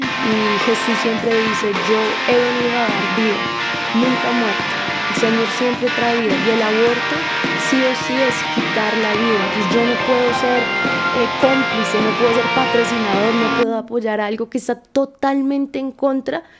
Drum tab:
CC |--------|--------|--------|--------|
HH |oooooooo|oooooooo|oooooooo|oooooooo|
SD |--r---r-|--o---o-|--o---o-|--o---o-|
BD |oo--oo--|oo--oo--|oo--oo--|oo--oo--|

CC |x-------|--------|
HH |--o-o-o-|o-o-o-o-|
SD |--o---o-|--o---o-|
BD |o--oo---|o--oo---|